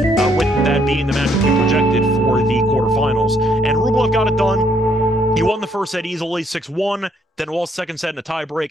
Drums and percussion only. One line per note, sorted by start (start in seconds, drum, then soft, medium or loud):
0.03 kick medium
0.17 snare medium
0.17 closed hi-hat soft
0.40 kick medium
0.40 ride medium
1.11 snare medium
1.25 snare medium
1.40 kick medium
1.40 crash medium
1.69 cymbal swell soft